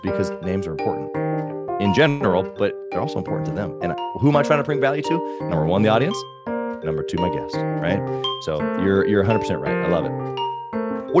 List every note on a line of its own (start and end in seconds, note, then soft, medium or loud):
0.07 0.31 G3 medium
0.07 0.31 A#4 medium
0.07 0.31 D5 medium
0.43 0.66 G4 medium
0.79 1.02 D4 medium
0.79 1.02 A#4 medium
0.79 1.02 G5 medium
1.14 1.37 D#3 medium
1.14 1.37 C5 medium
1.32 1.55 D4 soft
1.50 1.73 G4 soft
1.68 1.91 F4 medium
1.85 2.08 A#5 soft
2.20 2.44 G3 medium
2.20 2.44 A#4 medium
2.20 2.44 D5 medium
2.56 2.79 G4 soft
2.92 3.15 D4 soft
2.92 3.15 A#4 soft
2.92 3.15 G5 soft
3.27 3.50 D#3 medium
3.27 3.50 C5 medium
3.45 3.68 D4 soft
3.63 3.86 G4 soft
3.81 4.04 F4 medium
3.98 4.21 A#5 soft
4.33 4.57 A#3 medium
4.33 4.57 C5 medium
4.33 4.57 D5 medium
4.69 4.92 G4 soft
4.69 4.92 A#4 soft
5.04 5.28 D4 soft
5.04 5.28 A#4 medium
5.04 5.28 A#5 soft
5.40 5.63 D#3 medium
5.40 5.63 C5 medium
5.58 5.81 D4 soft
5.76 5.99 C3 soft
5.76 5.99 A#4 soft
5.94 6.17 G4 medium
6.11 6.34 C6 soft
6.47 6.70 A#3 medium
6.47 6.70 C5 medium
6.47 6.70 D5 medium
6.82 7.05 G4 soft
6.82 7.05 A#4 soft
7.17 7.41 D4 medium
7.17 7.41 A#4 medium
7.17 7.41 A#5 medium
7.53 7.76 D#3 medium
7.53 7.76 C5 medium
7.71 7.94 D4 soft
7.88 8.12 C3 medium
7.88 8.12 A#4 soft
8.07 8.30 G4 medium
8.24 8.47 C6 medium
8.60 8.83 A3 medium
8.60 8.83 A#4 medium
8.60 8.83 C5 medium
8.77 9.01 C4 medium
8.95 9.19 G4 medium
8.95 9.18 A4 medium
9.30 9.54 D4 medium
9.30 9.54 A4 medium
9.30 9.54 A5 medium
9.66 9.89 F3 medium
9.66 9.89 A#4 medium
9.84 10.07 D4 soft
10.01 10.25 C3 soft
10.01 10.25 A4 medium
10.19 10.43 G4 medium
10.37 10.60 A#5 medium
10.73 10.96 A3 medium
10.73 10.96 A#4 medium
10.73 10.96 C5 medium
10.90 11.14 C4 medium
11.08 11.19 G4 soft
11.08 11.19 A4 soft